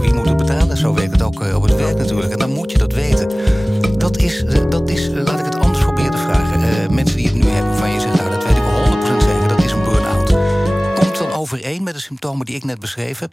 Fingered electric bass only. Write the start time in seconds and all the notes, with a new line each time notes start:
Already playing: C#2
0.26 D#2
0.61 D#2
0.79 D#3
0.98 muted fingered electric bass stroke
1.16 D#2
1.51 G1
1.69 G#1
2.76 A#1
3.47 G#1
3.68 G#2
3.85 G#1
4.39 D#1
4.56 E1
5.63 F#1
6.35 E1
6.54 E2
6.90 D2
7.09 F#1
7.26 G1
7.43 G#1
8.51 A#1
9.22 G#1
9.41 G#2
9.58 G#1
10.13 F#1
10.30 G1